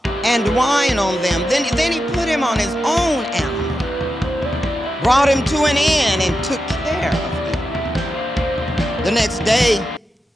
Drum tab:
SD |----------------|----------------|----------------|----------------|
FT |----------------|----------------|o-oo--o-o-oo----|o-ooo-o-o-oo-o--|
BD |o---o---o---o---|o---o---o---o---|o---o---o---o---|o---o---o---o---|

SD |----o-------o---|----o-------o---|
FT |o-oo--o-o-oo----|o-oo--o-o-oo----|
BD |o---o---o---o---|o---o---o---o---|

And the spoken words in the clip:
and wine on them. Then, then he put him on his own animal, brought him to an inn, and took care of him. The next day,